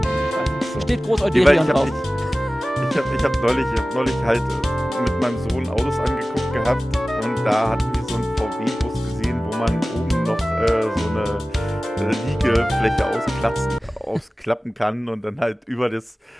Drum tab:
CC |x---------------|----------------|----------------|----------------|
HH |-xxx--xxxxxx--xx|x-xx--xxx-xx--xx|xxxx--xxxxxx--xx|xxxx-xxxxxxx-xox|
SD |----o------oo---|----oo------o--o|----o------oo---|----o-------o---|
BD |o--o--o-o-o-----|o-----oo--o-----|o--o--o-o-o-----|o-----oo--o--o--|

CC |----------------|----------------|
HH |x-xx-xxxx-xx--xx|xxxx--xxx-xx-xxx|
SD |----o-------o---|----oo------o--o|
BD |o--o--o-o-o-----|o-----oo--o-----|